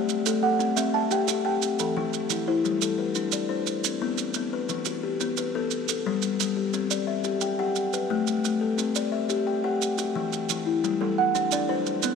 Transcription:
0.00 0.25 A3 medium
0.00 0.43 C5 medium
0.00 0.26 D5 medium
0.09 maracas medium
0.26 0.60 A3 medium
0.26 0.60 A4 medium
0.26 maracas medium
0.43 0.77 A4 medium
0.43 0.94 F#5 medium
0.59 0.94 C4 medium
0.59 maracas medium
0.76 1.11 C4 medium
0.76 0.93 E5 medium
0.76 maracas medium
0.94 1.45 E5 medium
0.94 1.45 A5 medium
1.11 1.44 G4 medium
1.11 1.44 G5 medium
1.11 maracas medium
1.28 1.62 G4 medium
1.28 1.79 F#5 medium
1.28 maracas medium
1.45 1.62 G4 medium
1.45 1.96 G5 medium
1.62 maracas medium
1.79 2.14 E3 medium
1.79 2.31 A4 medium
1.79 maracas medium
1.97 2.29 E3 medium
1.97 2.48 G4 medium
2.13 maracas medium
2.30 2.64 E3 medium
2.30 2.64 E4 medium
2.30 maracas medium
2.48 2.82 E4 medium
2.48 2.99 C5 medium
2.65 2.99 G3 medium
2.65 maracas soft
2.82 3.33 A4 medium
2.82 maracas medium
2.98 3.49 B4 medium
3.15 3.48 D4 medium
3.15 maracas soft
3.32 3.84 D5 medium
3.32 maracas medium
3.49 3.66 D4 medium
3.49 3.83 C5 medium
3.67 maracas medium
3.84 4.35 C4 medium
3.84 maracas medium
4.02 4.35 B3 medium
4.18 maracas medium
4.34 4.70 B3 medium
4.34 maracas medium
4.53 4.87 B4 medium
4.69 5.03 E3 medium
4.69 maracas medium
4.85 5.37 F#4 medium
4.85 maracas medium
5.03 5.55 G4 medium
5.20 5.54 B3 medium
5.20 maracas medium
5.37 5.89 B4 medium
5.37 maracas medium
5.55 5.72 B3 medium
5.55 5.88 A4 medium
5.71 maracas medium
5.88 6.40 A4 medium
5.88 maracas medium
6.06 6.39 G3 medium
6.22 maracas medium
6.40 6.74 G3 medium
6.40 maracas medium
6.57 6.91 G4 medium
6.73 7.08 C4 medium
6.73 maracas medium
6.91 7.42 D5 medium
6.91 maracas medium
7.07 7.59 E5 medium
7.24 7.58 G4 medium
7.24 maracas medium
7.41 7.93 G5 medium
7.41 maracas medium
7.59 7.76 G4 medium
7.59 7.94 F#5 medium
7.76 maracas medium
7.93 8.45 B4 medium
7.93 maracas medium
8.10 8.43 A3 medium
8.27 maracas medium
8.45 8.79 A3 medium
8.45 maracas medium
8.61 8.96 A4 medium
8.78 9.13 C4 medium
8.78 maracas medium
8.96 9.47 D5 medium
8.96 maracas medium
9.12 9.64 E5 medium
9.30 9.63 G4 medium
9.30 maracas soft
9.47 9.98 G5 medium
9.64 9.81 G4 medium
9.64 9.98 F#5 medium
9.82 maracas medium
9.98 10.50 F#4 medium
9.98 maracas medium
10.16 10.49 E3 medium
10.33 maracas medium
10.49 10.84 E3 medium
10.49 maracas medium
10.66 11.01 E4 medium
10.84 11.18 G3 medium
10.84 maracas medium
11.01 11.35 G3 medium
11.01 11.52 A4 medium
11.18 11.69 F#5 medium
11.35 11.68 D4 medium
11.35 maracas soft
11.52 11.86 D4 medium
11.52 12.03 D5 medium
11.52 maracas medium
11.69 11.86 D4 medium
11.69 12.15 B4 medium
11.69 12.03 C5 medium
11.86 maracas medium
12.03 12.15 B3 medium
12.03 12.15 C4 medium
12.03 maracas medium

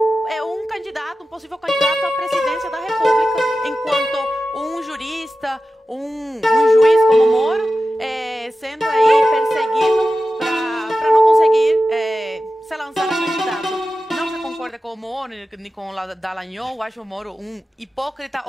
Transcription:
0.00 1.10 A4 medium
1.68 1.80 C#5 medium
1.81 2.34 C#5 loud
2.32 2.47 C5 medium
2.47 2.88 B4 medium
2.88 3.04 A4 medium
3.05 3.36 B4 medium
3.38 3.87 B4 medium
3.87 3.91 E5 medium
3.92 5.57 C#5 medium
6.43 6.81 A4 medium
6.82 7.11 A4 medium
7.12 8.15 A3 medium
8.81 9.07 A4 medium
9.06 9.22 C#5 medium
9.22 9.50 B4 medium
9.51 9.81 A4 medium
9.81 10.41 F#4 medium
10.41 10.90 E4 medium
10.90 12.42 A4 medium
12.96 13.10 F#4 medium
13.11 13.26 E4 medium
13.27 13.38 E4 medium
13.39 13.50 F#4 medium
13.51 13.63 E4 medium
13.63 14.10 F#4 medium
14.10 14.69 E4 medium

